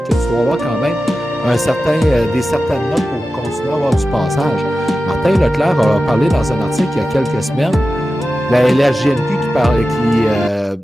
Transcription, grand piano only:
0.00 0.11 C3 soft
0.00 0.13 F3 soft
0.00 0.14 A3 soft
0.00 0.14 D5 medium
0.00 0.14 D#5 medium
0.00 0.14 G5 medium
0.00 0.14 A5 medium
0.13 3.89 A#1 medium
0.13 3.89 A#2 medium
0.36 1.53 F3 soft
0.59 2.46 A#3 medium
0.83 1.30 D4 medium
1.07 2.94 F4 medium
1.31 1.77 D4 medium
1.55 2.01 F3 medium
1.79 2.73 D4 medium
2.02 3.89 F2 medium
2.02 2.24 F3 medium
2.26 3.44 F3 medium
2.50 3.89 A#3 medium
2.74 3.21 D4 soft
2.99 3.91 F4 medium
3.22 3.68 D4 medium
3.46 3.92 F3 soft
3.69 3.92 D4 medium
3.93 7.70 G1 medium
3.93 7.70 G2 medium
4.17 5.34 D3 medium
4.41 4.87 A#3 medium
4.65 5.10 D4 medium
4.89 6.30 A#3 medium
5.11 5.57 D4 medium
5.35 5.80 D3 medium
5.59 6.53 D4 medium
5.82 7.69 D2 medium
5.82 6.05 D3 medium
6.07 7.25 D3 medium
6.31 6.76 A#3 soft
6.54 7.01 D4 medium
6.78 7.71 A#3 medium
7.02 7.48 D4 medium
7.26 7.72 D3 medium
7.50 7.73 D4 medium
7.73 10.48 F1 medium
7.73 10.48 F2 medium
7.97 9.14 D3 soft
8.20 10.07 F3 medium
8.68 10.48 D4 medium
9.15 9.62 D3 medium
9.40 10.33 A3 medium
9.64 10.48 D2 medium
9.64 9.86 D3 medium
9.88 10.48 D3 medium
10.11 10.48 F3 medium
10.35 10.48 A3 soft

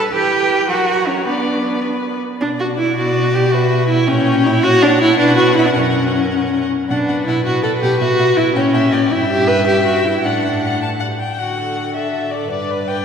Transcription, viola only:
0.13 0.70 E3 medium
0.69 1.27 F#3 medium
1.26 2.21 B3 medium
2.41 2.48 D4 medium
2.59 2.67 F#4 medium
2.78 2.96 E4 medium
2.96 3.36 F#4 medium
3.34 3.53 G4 medium
3.51 3.88 F#4 medium
3.89 4.09 E4 medium
4.08 4.48 C#4 medium
4.46 4.65 E4 medium
4.63 4.84 F#4 loud
4.83 5.01 D4 medium
5.01 5.19 E4 medium
5.19 5.36 D4 medium
5.36 5.55 F#4 medium
5.56 5.67 E4 medium
5.66 5.74 D4 medium
5.75 6.68 C#4 medium
6.89 7.24 D4 medium
7.27 7.45 E4 medium
7.46 7.62 F#4 medium
7.63 7.70 A4 medium
7.82 7.99 G4 medium
8.00 8.38 F#4 medium
8.37 8.54 E4 medium
8.55 9.12 C#4 medium
9.11 9.29 E4 medium
9.30 9.49 G4 medium
9.48 9.66 B4 medium
9.66 9.85 G4 medium
9.86 10.07 F#4 medium
10.05 10.26 E4 medium
10.25 10.82 D4 medium
11.39 11.92 F#4 soft
11.94 12.50 A4 soft
12.51 13.04 B4 soft

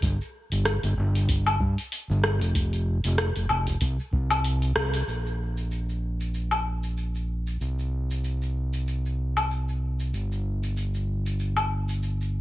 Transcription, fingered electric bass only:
0.03 0.16 G1 loud
0.52 0.74 G1 medium
0.83 0.94 G1 medium
0.97 1.55 G1 medium
1.60 1.74 G2 medium
2.10 2.41 G1 loud
2.41 2.97 F1 medium
3.05 3.27 F1 medium
3.36 3.47 F1 medium
3.50 3.74 F1 medium
3.81 3.95 C2 medium
4.13 4.71 C2 medium
4.76 5.01 C2 loud
5.08 7.58 A#1 medium
7.61 10.10 C2 medium
10.13 12.40 G1 medium

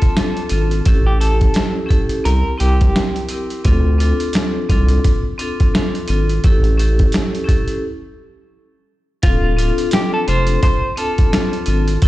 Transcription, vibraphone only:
0.00 0.13 C4 medium
0.00 0.14 D4 medium
0.00 0.14 F4 medium
0.00 0.15 A4 medium
0.16 0.49 C4 medium
0.16 0.49 D4 medium
0.16 0.50 F4 medium
0.16 0.50 A4 medium
0.50 0.83 C4 medium
0.50 0.84 D4 medium
0.50 0.84 F4 medium
0.50 0.85 A4 medium
0.86 1.18 C#4 loud
0.86 1.19 E4 medium
0.86 1.20 G4 medium
0.86 1.20 A4 loud
1.19 1.85 C#4 medium
1.19 1.86 E4 medium
1.19 1.86 G4 medium
1.19 1.87 A4 loud
1.86 2.23 C#4 loud
1.86 2.24 E4 medium
1.86 2.24 G4 medium
1.86 2.25 A4 loud
2.24 2.47 C4 medium
2.24 2.48 E4 medium
2.24 2.48 G4 medium
2.24 2.49 A#4 medium
2.57 3.24 C4 medium
2.57 3.25 E4 medium
2.57 3.25 G4 medium
2.57 3.26 A#4 loud
3.30 3.63 C4 medium
3.30 3.63 E4 medium
3.30 3.64 G4 medium
3.30 3.64 A#4 medium
3.65 3.97 C4 loud
3.65 3.98 D4 medium
3.65 3.98 F4 medium
3.65 3.99 A4 loud
3.98 4.64 C4 medium
3.98 4.65 D4 medium
3.98 4.65 F4 medium
3.98 4.66 A4 loud
4.69 5.20 C4 medium
4.69 5.20 D4 medium
4.69 5.21 F4 medium
4.69 5.21 A4 loud
5.38 5.71 C4 medium
5.38 5.72 D4 medium
5.38 5.72 F4 medium
5.38 5.73 A4 medium
5.74 6.07 C4 medium
5.74 6.07 D4 medium
5.74 6.08 F4 medium
5.74 6.08 A4 medium
6.08 6.41 C4 medium
6.08 6.42 D4 medium
6.08 6.42 F4 medium
6.08 6.43 A4 medium
6.44 6.76 C#4 medium
6.44 6.77 E4 medium
6.44 6.78 G4 medium
6.44 6.78 A4 loud
6.78 7.43 C#4 medium
6.78 7.44 E4 medium
6.78 7.45 G4 medium
6.78 7.45 A4 loud
7.44 7.81 C#4 medium
7.44 7.82 E4 medium
7.44 7.82 G4 medium
7.44 7.83 A4 loud
9.23 9.55 C4 loud
9.23 9.56 D4 medium
9.23 9.57 F4 medium
9.23 9.57 A4 loud
9.56 10.22 C4 loud
9.56 10.23 D4 medium
9.56 10.23 F4 medium
9.56 10.24 A4 loud
10.27 10.78 C4 loud
10.27 10.79 D4 medium
10.27 10.79 F4 medium
10.27 10.80 A4 loud
10.96 11.29 C4 medium
10.96 11.30 D4 medium
10.96 11.30 F4 medium
10.96 11.31 A4 medium
11.32 11.65 C4 medium
11.32 11.65 D4 medium
11.32 11.66 F4 medium
11.32 11.66 A4 medium
11.67 12.00 C4 medium
11.67 12.00 D4 medium
11.67 12.01 F4 medium
11.67 12.01 A4 medium
12.02 12.07 C#4 medium
12.02 12.07 E4 medium

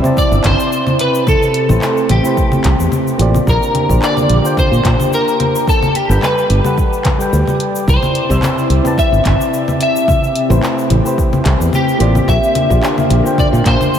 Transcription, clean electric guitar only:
0.00 0.18 E5 loud
0.18 0.43 D5 loud
0.46 0.96 C5 loud
1.01 1.26 B4 loud
1.28 2.10 A4 medium
2.11 3.16 G4 medium
3.49 4.00 A#4 loud
4.04 4.58 D5 loud
4.59 5.14 C5 loud
5.14 5.65 A#4 loud
5.69 5.94 A4 loud
5.96 6.24 G4 medium
6.24 7.57 B4 medium
7.89 8.98 C5 loud
8.99 9.77 E5 loud
9.83 11.43 E5 loud
11.75 12.31 G4 loud
12.29 13.39 E5 loud
13.39 13.47 D5 loud
13.67 13.98 C5 loud

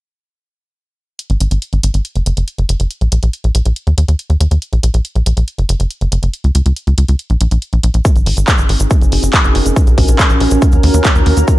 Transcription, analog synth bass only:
1.30 1.37 G#1 medium
1.41 1.47 G#1 medium
1.51 1.58 G#1 medium
1.73 1.80 G#1 medium
1.83 1.90 G#1 medium
1.94 2.01 G#1 medium
2.16 2.22 F#1 medium
2.26 2.33 F#1 loud
2.37 2.44 F#1 medium
2.58 2.65 F#1 medium
2.69 2.76 F#1 medium
2.80 2.87 F#1 medium
3.01 3.08 A#1 medium
3.12 3.19 A#1 medium
3.23 3.30 A#1 medium
3.44 3.51 A#1 medium
3.55 3.62 A#1 loud
3.66 3.72 A#1 medium
3.87 3.94 D#2 medium
3.98 4.05 D#2 loud
4.08 4.15 D#2 medium
4.30 4.37 D#2 medium
4.40 4.47 D#2 medium
4.51 4.58 D#2 medium
4.73 4.80 A#1 medium
4.83 4.90 A#1 medium
4.94 5.01 A#1 medium
5.15 5.22 A#1 medium
5.26 5.33 A#1 medium
5.37 5.44 A#1 medium
5.58 5.65 F#1 medium
5.69 5.76 F#1 loud
5.80 5.87 F#1 medium
6.01 6.08 F#1 medium
6.12 6.19 F#1 loud
6.23 6.30 F#1 medium
6.44 6.51 C#2 medium
6.55 6.62 C#2 medium
6.66 6.73 C#2 medium
6.87 6.94 C#2 medium
6.98 7.05 C#2 medium
7.09 7.15 C#2 medium
7.30 7.37 A#1 medium
7.41 7.48 A#1 loud
7.51 7.58 A#1 medium
7.73 7.80 A#1 medium
7.83 7.90 A#1 loud
7.94 8.01 A#1 medium
8.16 8.22 G#1 medium
8.26 8.33 G#1 medium
8.37 8.44 G#1 medium
8.58 8.65 G#1 medium
8.69 8.76 G#1 medium
8.80 8.87 G#1 medium
9.01 9.08 F#1 medium
9.12 9.19 F#1 loud
9.23 9.30 F#1 medium
9.44 9.51 F#1 medium
9.55 9.62 F#1 loud
9.66 9.72 F#1 medium
9.87 9.94 A#1 medium
9.98 10.05 A#1 medium
10.08 10.15 A#1 medium
10.30 10.37 A#1 medium
10.41 10.47 A#1 loud
10.51 10.58 A#1 medium
10.73 10.80 D#2 medium
10.83 10.90 D#2 loud
10.94 11.01 D#2 medium
11.15 11.22 D#2 medium
11.26 11.33 D#2 loud
11.37 11.44 D#2 medium

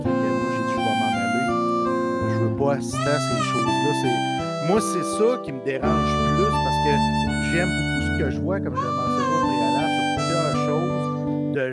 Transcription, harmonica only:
0.06 0.79 C5 medium
0.77 1.15 G5 medium
1.14 1.51 F5 medium
1.50 1.88 D5 medium
1.86 2.58 C5 medium
2.92 3.43 E5 medium
3.43 3.61 D5 medium
3.65 3.99 A5 medium
4.03 4.41 G5 medium
4.39 4.76 E5 medium
4.74 5.47 D5 medium
5.83 6.57 D5 medium
6.56 7.30 A5 medium
7.28 8.36 F#5 medium
8.75 9.25 D5 medium
9.25 9.46 C5 medium
9.44 9.81 A5 medium
9.79 10.16 G5 medium
10.17 10.50 E5 medium
10.54 11.21 D5 medium

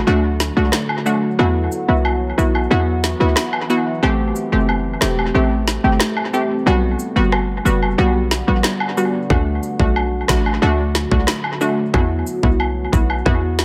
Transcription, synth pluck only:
0.07 0.29 A3 medium
0.07 0.29 D4 medium
0.07 0.29 F#4 loud
0.56 0.78 A3 medium
0.56 0.78 D4 medium
0.56 0.78 F#4 medium
1.06 1.28 A3 medium
1.06 1.28 D4 medium
1.06 1.28 F#4 medium
1.39 1.84 B3 medium
1.39 1.84 E4 medium
1.39 1.85 F#4 loud
1.88 2.34 B3 medium
1.88 2.34 E4 medium
1.88 2.34 F#4 medium
2.38 2.68 B3 medium
2.38 2.68 E4 medium
2.38 2.68 F#4 medium
2.71 2.92 B3 medium
2.71 2.93 E4 medium
2.71 2.93 F#4 loud
3.20 3.42 B3 medium
3.20 3.42 E4 medium
3.20 3.42 F#4 medium
3.69 3.91 B3 medium
3.69 3.91 E4 medium
3.69 3.92 F#4 medium
4.03 4.48 A3 loud
4.03 4.48 C4 medium
4.03 4.48 G4 loud
4.52 4.98 A3 medium
4.52 4.98 C4 medium
4.52 4.98 G4 medium
5.01 5.32 A3 medium
5.01 5.32 C4 medium
5.01 5.32 G4 medium
5.34 5.56 A3 medium
5.34 5.56 C4 medium
5.34 5.57 G4 loud
5.84 6.06 A3 medium
5.84 6.06 C4 medium
5.84 6.06 G4 medium
6.33 6.55 A3 medium
6.33 6.55 C4 medium
6.33 6.55 G4 medium
6.66 7.12 G3 medium
6.66 7.12 B3 medium
6.66 7.12 F#4 loud
7.16 7.61 G3 medium
7.16 7.61 B3 medium
7.16 7.62 F#4 medium
7.65 7.96 G3 medium
7.65 7.96 B3 medium
7.65 7.96 F#4 medium
7.98 8.20 G3 medium
7.98 8.20 B3 medium
7.98 8.20 F#4 loud
8.47 8.69 G3 medium
8.47 8.69 B3 medium
8.47 8.70 F#4 medium
8.97 9.19 G3 medium
8.97 9.19 B3 medium
8.97 9.19 F#4 medium
9.30 9.76 A3 medium
9.30 9.76 D4 medium
9.30 9.76 F#4 loud
9.79 10.25 A3 medium
9.79 10.25 D4 medium
9.79 10.25 F#4 medium
10.29 10.59 A3 medium
10.29 10.59 D4 medium
10.29 10.60 F#4 medium
10.62 10.84 A3 loud
10.62 10.84 D4 medium
10.62 10.84 F#4 loud
11.11 11.33 A3 medium
11.11 11.33 D4 medium
11.11 11.33 F#4 medium
11.61 11.83 A3 medium
11.61 11.83 D4 medium
11.61 11.83 F#4 medium
11.94 12.39 B3 medium
11.94 12.39 E4 medium
11.94 12.40 F#4 loud
12.43 12.89 B3 medium
12.43 12.89 E4 medium
12.43 12.89 F#4 medium
12.92 13.23 B3 medium
12.92 13.23 E4 medium
12.92 13.23 F#4 medium
13.25 13.47 B3 medium
13.25 13.47 E4 medium
13.25 13.48 F#4 loud

